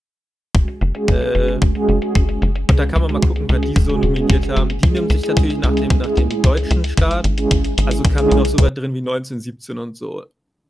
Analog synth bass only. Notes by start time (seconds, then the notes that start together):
0.55 F#1
0.81 F#1
1.08 F#1
1.35 F#1
1.62 F#1
1.89 F#1
2.15 F#1
2.42 F#1
2.69 C#2
2.96 C#2
3.23 C#2
3.49 C#2
3.76 E1
4.03 E1
4.30 F#1
4.56 F#1
4.83 C#2
5.10 C#2
5.37 C#2
5.64 C#2
5.90 C#2
6.17 C#2
6.44 C#2
6.71 C#2
6.98 G#1
7.24 G#1
7.51 G#1
7.78 G#1
8.05 B1
8.31 B1
8.58 C#2